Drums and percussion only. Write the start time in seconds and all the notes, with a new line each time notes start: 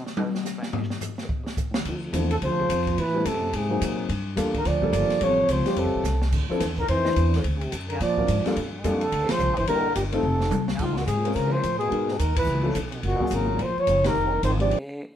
0.06 snare
0.17 high tom
0.35 snare
0.45 snare, hi-hat pedal
0.63 snare
0.73 floor tom
0.90 snare
1.01 floor tom, hi-hat pedal
1.18 snare
1.29 kick
1.46 snare
1.57 kick, hi-hat pedal
1.74 snare
1.85 kick, ride
2.13 kick, hi-hat pedal, ride
2.31 ride
2.41 kick, ride
2.69 kick, hi-hat pedal, ride
2.87 kick, ride
2.97 kick, ride
3.25 kick, hi-hat pedal, ride
3.53 kick, ride
3.81 kick, hi-hat pedal, ride
4.09 kick, ride
4.37 kick, hi-hat pedal, ride
4.54 kick, ride
4.65 kick, snare, ride
4.82 kick
4.93 hi-hat pedal, ride
5.10 snare, ride
5.21 kick, ride
5.49 kick, hi-hat pedal, ride
5.66 snare, ride
5.76 kick, ride
6.04 snare, hi-hat pedal
6.22 snare
6.32 kick, crash
6.60 kick, snare, hi-hat pedal, ride
6.78 kick
6.88 kick, ride
7.05 snare
7.16 kick, hi-hat pedal, ride
7.34 snare, ride
7.44 kick, ride
7.61 ride
7.72 kick, hi-hat pedal, ride
7.90 ride
8.00 kick, snare, ride
8.17 kick
8.28 kick, hi-hat pedal, ride
8.46 snare, ride
8.56 kick, ride
8.84 kick, hi-hat pedal, ride
9.01 ride
9.12 kick, ride
9.29 snare, ride
9.39 hi-hat pedal
9.57 ride
9.67 kick, ride
9.96 kick, hi-hat pedal, ride
10.12 ride
10.41 snare
10.51 hi-hat pedal, high tom
10.68 snare
10.79 kick, crash
10.96 snare
11.07 kick, hi-hat pedal, ride
11.25 ride
11.35 kick, ride
11.63 kick, hi-hat pedal, ride
11.81 ride
11.91 kick, ride
12.08 snare
12.19 kick, hi-hat pedal, ride
12.36 kick, ride
12.75 kick, hi-hat pedal, ride
12.92 ride
13.03 kick, ride
13.20 kick
13.31 hi-hat pedal, ride
13.59 kick, ride
13.87 kick, hi-hat pedal, ride
14.04 snare, ride
14.43 kick, hi-hat pedal, ride
14.60 ride
14.71 kick, ride